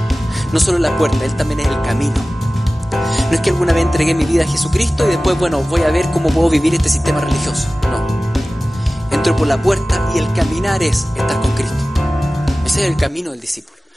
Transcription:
Already playing: grand piano A3 E4 G4 B4 C5
0.10 fingered electric bass A1, kick, snare
0.23 closed hi-hat, high conga
0.35 fingered electric bass A2, closed hi-hat, muted conga, low conga
0.48 fingered electric bass A2, closed hi-hat, high conga
0.61 fingered electric bass A1, kick, closed hi-hat, muted conga, low conga
0.74 closed hi-hat
0.86 fingered electric bass A2, grand piano A3 E4 G4 B4 C5, closed hi-hat, muted conga, high conga
0.99 fingered electric bass A2, closed hi-hat
1.13 fingered electric bass A2, kick, snare, muted conga
1.25 closed hi-hat, high conga
1.38 fingered electric bass G#1, open hi-hat, low conga
1.51 closed hi-hat
1.64 fingered electric bass A1, grand piano A3 E4 G4 B4 C5, kick, closed hi-hat, muted conga
1.89 fingered electric bass A2, closed hi-hat, muted conga, high conga
2.02 fingered electric bass A2, closed hi-hat
2.16 fingered electric bass A1, kick, snare
2.28 high conga
2.41 fingered electric bass A2, closed hi-hat, muted conga, low conga
2.54 fingered electric bass A2, snare, closed hi-hat, high conga
2.67 fingered electric bass A1, kick, closed hi-hat, low conga
2.80 closed hi-hat
2.92 fingered electric bass A2, grand piano A3 E4 G4 B4 C5 G5, closed hi-hat, muted conga, high conga
3.05 fingered electric bass A2, closed hi-hat
3.18 fingered electric bass A2, grand piano E5, kick, snare, muted conga
3.31 closed hi-hat, high conga
3.44 fingered electric bass C#2, grand piano C5, open hi-hat, muted conga, low conga
3.57 closed hi-hat
3.69 fingered electric bass D2, grand piano D3 D4 E4 F4 C5, kick, closed hi-hat
3.96 fingered electric bass D3, closed hi-hat, muted conga, high conga
4.08 fingered electric bass D3, closed hi-hat
4.21 fingered electric bass D2, kick, snare
4.34 high conga
4.47 fingered electric bass D3, closed hi-hat, muted conga, low conga
4.60 fingered electric bass D3, closed hi-hat, high conga
4.73 fingered electric bass D2, kick, closed hi-hat, muted conga, low conga
4.86 closed hi-hat
4.99 grand piano D3 D4 E4 F4 C5, fingered electric bass D3, closed hi-hat, muted conga, high conga
5.11 fingered electric bass D3, closed hi-hat
5.25 fingered electric bass D3, kick, snare, muted conga
5.39 high conga
5.51 fingered electric bass C#2, open hi-hat, muted conga, low conga
5.64 closed hi-hat
5.76 fingered electric bass D2, grand piano D3 D4 E4 F4 C5, kick, closed hi-hat, muted conga
5.90 closed hi-hat
6.02 fingered electric bass D3, closed hi-hat, muted conga, high conga
6.15 fingered electric bass D3, closed hi-hat
6.28 fingered electric bass D2, kick, snare
6.41 high conga
6.54 fingered electric bass D3, closed hi-hat, muted conga, low conga
6.67 fingered electric bass D3, snare, closed hi-hat, high conga
6.80 fingered electric bass D2, kick, closed hi-hat, muted conga, low conga
7.04 grand piano D3 D4 E4 F4 C5, fingered electric bass D3, closed hi-hat, muted conga, high conga
7.18 fingered electric bass D3, closed hi-hat
7.31 fingered electric bass D3, kick, snare, muted conga
7.45 high conga
7.57 fingered electric bass G#1, open hi-hat, muted conga, low conga
7.70 closed hi-hat
7.82 fingered electric bass A1, grand piano A3 E4 G4 B4 C5, kick, closed hi-hat
7.96 closed hi-hat
8.09 fingered electric bass A2, closed hi-hat, muted conga, high conga
8.22 fingered electric bass A2, closed hi-hat
8.35 fingered electric bass A1, kick, snare
8.47 closed hi-hat, high conga
8.60 fingered electric bass A2, closed hi-hat, muted conga, low conga
8.73 fingered electric bass A2, closed hi-hat, high conga
8.86 fingered electric bass A1, kick, closed hi-hat, low conga
9.00 closed hi-hat
9.11 fingered electric bass A2, grand piano A3 E4 G4 B4 C5, closed hi-hat, high conga
9.25 fingered electric bass A2, closed hi-hat
9.38 fingered electric bass A2, kick, snare, muted conga
9.53 high conga
9.64 fingered electric bass G#1, open hi-hat, muted conga, low conga
9.77 closed hi-hat
9.89 fingered electric bass A1, grand piano A3 E4 G4 B4 C5, kick, closed hi-hat, muted conga
10.03 closed hi-hat
10.16 fingered electric bass A2, closed hi-hat, high conga
10.29 fingered electric bass A2, closed hi-hat
10.41 fingered electric bass A1, kick, snare
10.54 high conga
10.67 fingered electric bass A2, closed hi-hat, muted conga, low conga
10.81 fingered electric bass A2, closed hi-hat, high conga
10.93 fingered electric bass A1, kick, closed hi-hat, muted conga, low conga
11.06 closed hi-hat
11.18 fingered electric bass A2, grand piano A3 E4 G4 B4 C5, closed hi-hat, muted conga, high conga
11.31 fingered electric bass A2, closed hi-hat
11.44 fingered electric bass A2, kick, snare
11.57 closed hi-hat, high conga
11.70 fingered electric bass C#2, open hi-hat, muted conga, low conga
11.82 closed hi-hat
11.95 fingered electric bass D2, grand piano D3 D4 E4 F4 C5, kick, closed hi-hat
12.22 fingered electric bass D3, closed hi-hat, muted conga, high conga
12.35 fingered electric bass D3, closed hi-hat
12.48 fingered electric bass D2, kick, snare
12.61 high conga
12.73 fingered electric bass D3, closed hi-hat, low conga
12.86 fingered electric bass D3, closed hi-hat, high conga
12.99 fingered electric bass D2, kick, closed hi-hat, muted conga, low conga

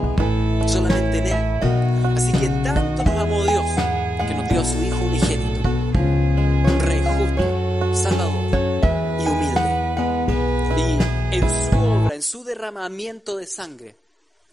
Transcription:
Already playing: steel-string acoustic guitar E2 G#3 B3 G#4, five-string banjo E3 G#3 E4
0.03 upright bass B1, five-string banjo B3
0.17 upright bass A1, steel-string acoustic guitar A2 E4, five-string banjo E3, fiddle A4, kick, ride
0.60 five-string banjo A3, ride
0.89 five-string banjo C#4, fiddle E4, resonator guitar played with a steel bar C#5, snare, ride
1.31 steel-string acoustic guitar A2, five-string banjo A3, resonator guitar played with a steel bar E5, ride
1.61 upright bass B1, steel-string acoustic guitar B2 F#4, five-string banjo D#3, fiddle F#4, resonator guitar played with a steel bar D#5, ride
2.03 five-string banjo F#4, ride
2.33 steel-string acoustic guitar C#3, five-string banjo D#4, snare, ride
2.76 steel-string acoustic guitar D#3, five-string banjo F#4, resonator guitar played with a steel bar D#5, kick, ride
3.00 resonator guitar played with a steel bar F#5
3.05 upright bass E2, steel-string acoustic guitar E2 G#4, five-string banjo E3, fiddle G#4, resonator guitar played with a steel bar E5, kick, ride
3.48 five-string banjo G#3, resonator guitar played with a steel bar G#5, ride
3.77 steel-string acoustic guitar G#2, five-string banjo B3, resonator guitar played with a steel bar F#5, snare, ride
4.19 steel-string acoustic guitar A2, five-string banjo G#3, resonator guitar played with a steel bar F#5, ride
4.50 upright bass B1, steel-string acoustic guitar B2 E4, five-string banjo D3, fiddle A4, ride
4.73 steel-string acoustic guitar F#4
4.92 five-string banjo F#4, ride
5.22 steel-string acoustic guitar A2, five-string banjo D4, snare, ride
5.64 steel-string acoustic guitar B2, five-string banjo F#4, kick, ride
5.94 upright bass C#2, steel-string acoustic guitar C#3 F3, five-string banjo F3, fiddle G#4, kick, ride
5.98 steel-string acoustic guitar B3 C#4 F4
6.37 five-string banjo G#3, ride
6.64 steel-string acoustic guitar F3, five-string banjo B3, resonator guitar played with a steel bar C#5, snare, ride
7.06 five-string banjo G#3, resonator guitar played with a steel bar F5, ride
7.10 steel-string acoustic guitar C#4
7.37 steel-string acoustic guitar F#2 F#4, upright bass F#2, five-string banjo F#3, fiddle A4, resonator guitar played with a steel bar C#5, ride
7.81 five-string banjo F#4, ride
8.11 steel-string acoustic guitar F#3, five-string banjo C#4, snare, ride
8.53 steel-string acoustic guitar C#4, five-string banjo F#4, resonator guitar played with a steel bar C#5, kick, ride
8.82 steel-string acoustic guitar E2 G#4, upright bass E2, five-string banjo E3, fiddle B4, resonator guitar played with a steel bar E5, kick, ride
9.25 five-string banjo G#3, resonator guitar played with a steel bar G#5, ride
9.55 steel-string acoustic guitar E3, five-string banjo B3, resonator guitar played with a steel bar F#5, snare, ride
9.97 five-string banjo G#3, steel-string acoustic guitar B3, resonator guitar played with a steel bar F#5, ride
10.27 upright bass B1, five-string banjo B3, steel-string acoustic guitar G#4, fiddle B4, ride
10.70 steel-string acoustic guitar B2, five-string banjo E4, ride
10.99 five-string banjo B3, steel-string acoustic guitar B3, fiddle G#4, snare, ride
11.42 steel-string acoustic guitar G#3, five-string banjo E4, kick, ride
11.72 upright bass A1, steel-string acoustic guitar A2 E4, accordion E3 A3 C#4, five-string banjo E3, fiddle A4, kick, ride

